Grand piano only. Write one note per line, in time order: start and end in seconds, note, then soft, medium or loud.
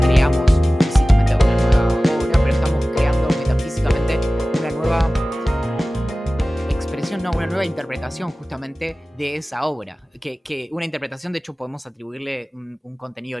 0.00 1.43 F3 loud
0.00 1.43 C4 loud
0.00 0.02 G4 loud
0.00 0.32 G4 medium
0.00 0.02 G#4 loud
0.00 0.32 G#4 medium
0.00 0.03 D#5 loud
0.00 0.32 D#5 medium
0.95 1.09 G5 medium
1.09 1.25 F5 medium
1.26 1.56 D#5 medium
1.40 2.00 A#3 loud
1.40 2.00 F4 loud
1.40 2.01 G#4 loud
1.40 2.01 C5 loud
1.40 2.01 C#5 loud
2.33 2.74 A#3 medium
2.33 2.75 F4 medium
2.33 2.74 G#4 medium
2.33 2.75 C5 medium
2.33 2.75 C#5 loud
2.95 3.56 A#3 medium
2.95 3.56 F4 medium
2.95 3.56 G#4 medium
2.95 3.57 C5 medium
2.95 3.57 C#5 loud
3.88 4.19 A#3 loud
3.88 4.20 F4 loud
3.88 4.20 G#4 loud
3.88 4.20 C5 loud
3.88 4.21 C#5 loud
4.38 4.68 A#3 medium
4.38 4.68 F4 medium
4.38 4.68 G#4 medium
4.38 4.69 C5 medium
4.38 4.69 C#5 medium
4.83 5.24 A#3 medium
4.83 5.24 F4 medium
4.83 5.24 G#4 medium
4.83 5.25 C5 medium
4.83 5.25 C#5 medium
5.45 5.86 A#3 medium
5.45 5.86 F4 medium
5.45 5.87 G#4 medium
5.45 5.87 C5 medium
5.45 5.87 D#5 loud
6.08 6.29 A#3 medium
6.08 6.29 F4 medium
6.08 6.29 G#4 medium
6.08 6.30 C5 medium
6.08 6.30 D#5 medium
6.39 6.99 D#3 loud
6.39 6.99 A#3 loud
6.39 7.00 C#4 loud
6.39 7.00 F4 loud
6.39 7.00 G4 loud
6.39 7.00 C5 loud
7.32 7.73 D#3 medium
7.32 7.73 A#3 medium
7.32 7.74 C#4 medium
7.32 7.74 F4 medium
7.32 7.74 G4 medium
7.32 7.74 C5 medium
7.93 8.54 D#3 medium
7.93 8.55 A#3 medium
7.93 8.55 C#4 medium
7.93 8.55 F4 medium
7.93 8.55 G4 medium
7.93 8.56 C#5 medium
8.87 9.18 F3 loud
8.87 9.19 C4 loud
8.87 9.19 G4 loud
8.87 9.19 G#4 loud
8.87 9.20 D#5 loud
9.36 9.66 F3 medium
9.36 9.67 C4 medium
9.36 9.67 G4 medium
9.36 9.67 G#4 medium
9.36 9.68 D#5 medium
9.81 10.22 F3 medium
9.81 10.23 C4 medium
9.81 10.23 G4 medium
9.81 10.24 G#4 medium
9.81 10.24 D#5 medium
10.61 10.75 C6 medium
10.76 10.92 A#5 medium
10.93 11.06 G#5 medium
11.06 11.23 G5 medium
11.22 11.53 F5 medium